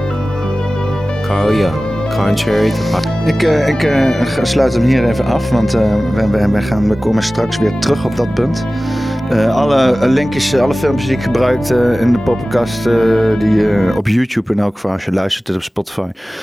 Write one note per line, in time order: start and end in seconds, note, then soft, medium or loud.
0.00 1.76 G1 medium
0.00 0.39 G2 medium
0.00 0.22 D3 medium
0.00 1.76 D3 medium
0.00 1.74 G3 medium
0.00 0.65 B3 medium
0.00 0.13 D4 medium
0.00 1.74 D4 medium
0.00 0.35 G4 medium
0.00 1.74 G4 medium
0.00 0.12 C5 medium
0.00 0.42 D6 loud
0.10 0.29 B3 medium
0.10 1.11 B4 medium
0.10 0.41 E6 medium
0.22 0.57 D3 medium
0.28 0.44 D4 medium
0.42 1.70 G2 medium
0.42 0.62 G4 medium
0.42 1.04 D6 medium
0.61 0.77 B4 medium
0.65 1.00 B3 medium
0.76 0.93 G4 medium
0.87 1.22 D3 medium
0.92 1.09 D4 medium
1.07 1.26 B3 medium
1.07 1.44 B3 medium
1.07 1.73 D5 medium
1.25 1.41 D4 medium
1.31 1.65 G4 medium
1.40 1.58 G4 medium
1.54 1.75 D3 medium
1.54 1.73 B4 medium
1.73 4.41 A1 medium
1.73 3.02 A2 medium
1.73 4.43 E3 medium
1.73 1.91 A3 medium
1.73 4.39 E4 medium
1.73 4.39 A4 medium
1.73 7.13 C5 medium
1.73 2.08 C5 medium
1.73 2.35 C6 medium
1.90 2.08 C4 medium
1.96 2.31 E3 medium
2.06 2.24 E4 medium
2.06 2.42 E5 medium
2.17 2.53 C4 soft
2.22 2.41 A4 medium
2.39 2.75 E3 medium
2.39 2.57 E4 medium
2.39 2.75 D5 medium
2.39 3.01 B5 medium
2.55 2.73 C4 medium
2.62 2.97 E4 soft
2.72 2.90 A3 soft
2.72 3.06 C5 medium
2.84 3.19 E3 soft
2.89 3.04 C4 medium
3.05 4.36 A2 medium
3.05 3.23 E4 medium
3.05 3.74 E5 medium
3.05 3.68 A5 medium
3.21 3.40 A4 medium
3.28 3.63 C4 soft
3.39 3.58 E4 medium
3.50 3.86 E3 soft
3.56 3.74 C4 medium
3.71 3.91 A3 medium
3.71 4.08 C4 soft
3.71 4.43 D5 medium
3.71 4.35 G5 medium
3.90 4.08 C4 soft
3.94 4.30 E4 soft
4.07 4.25 E4 soft
4.17 4.40 E3 soft
4.23 4.40 A4 soft
4.38 7.14 C2 medium
4.38 5.73 C2 medium
4.38 6.95 G3 medium
4.38 4.60 E4 medium
4.38 7.14 G4 medium
4.38 6.81 C5 medium
4.38 5.04 F5 medium
4.58 4.99 G2 soft
4.58 4.75 G4 medium
4.74 4.94 B4 medium
4.85 5.22 B2 soft
4.92 5.11 C5 soft
5.08 5.45 G2 soft
5.08 5.28 B4 medium
5.08 6.76 E5 medium
5.26 5.45 G4 soft
5.31 5.68 E4 soft
5.43 5.63 E4 soft
5.54 5.91 G2 soft
5.62 5.77 G4 soft
5.78 7.11 C2 soft
5.78 5.97 B4 soft
5.96 6.37 B2 soft
5.96 6.15 C5 soft
6.13 6.32 B4 soft
6.23 6.60 G2 soft
6.30 6.49 G4 soft
6.46 6.83 B2 soft
6.46 6.66 E4 soft
6.65 7.05 E4 soft
6.65 6.84 G4 soft
6.82 7.00 B4 soft
6.91 7.14 G2 soft
6.99 7.15 C5 soft
7.13 9.85 A1 medium
7.13 8.46 A2 soft
7.13 9.79 C4 medium
7.13 7.51 A4 medium
7.13 9.79 C5 medium
7.13 9.79 E5 medium
7.37 7.73 E3 soft
7.48 8.18 A3 medium
7.48 7.83 F4 soft
7.60 7.96 C4 soft
7.82 8.18 E3 soft
7.82 8.50 E4 soft
8.04 8.41 E4 soft
8.16 8.52 G3 medium
8.28 8.64 E3 soft
8.50 9.80 A2 soft
8.50 9.52 C4 medium
8.50 8.83 E4 soft
8.74 9.09 C4 soft
8.85 9.19 D4 soft
8.95 9.31 E3 soft
9.17 9.53 C4 soft
9.17 9.52 E4 soft
9.39 9.75 E4 soft
9.50 9.83 A3 medium
9.50 9.85 F4 soft
9.62 9.84 E3 soft
9.82 12.47 G1 soft
9.82 11.11 G2 soft
9.82 10.80 G3 medium
9.82 12.45 B3 medium
9.82 12.45 D4 medium
9.82 10.18 E4 soft
9.82 12.45 D5 medium
10.06 10.41 D3 soft
10.17 11.15 D4 soft
10.28 10.63 D4 soft
10.50 10.84 D3 soft
10.72 11.06 G4 soft
10.83 11.14 G3 medium
10.94 11.28 D3 soft
11.14 12.42 G2 soft
11.14 12.14 E3 medium
11.14 11.48 E4 soft
11.36 11.71 D4 soft
11.47 11.82 D4 soft
11.58 11.93 D3 soft
11.80 12.15 D4 soft
11.80 12.13 E4 soft
12.02 12.37 G4 soft
12.12 12.45 G3 medium
12.12 12.46 F4 soft
12.23 12.45 D3 soft
12.44 13.98 A1 medium
12.44 13.74 A2 soft
12.44 13.98 A3 medium
12.44 13.77 E4 medium
12.44 13.98 C5 medium
12.44 13.98 E5 medium
12.68 13.02 E3 soft
12.77 13.45 A3 medium
12.89 13.24 C4 soft
13.11 13.46 E3 soft
13.33 13.69 E4 soft
13.44 13.80 G3 medium
13.55 13.91 E3 soft
13.77 13.98 A2 soft
13.77 13.98 C4 medium
13.77 13.98 E4 soft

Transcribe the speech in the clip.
Carl Jung, contrary to Ik, eh, ik ga- sluit hem hier even af, want eh, we, we, we, gaan, we komen straks weer terug op dat punt. Eh, alle eh, linkjes, eh, alle filmpjes die ik gebruikte in de podcast, eh, die eh, op YouTube in elk geval, als je luistert op Spotify,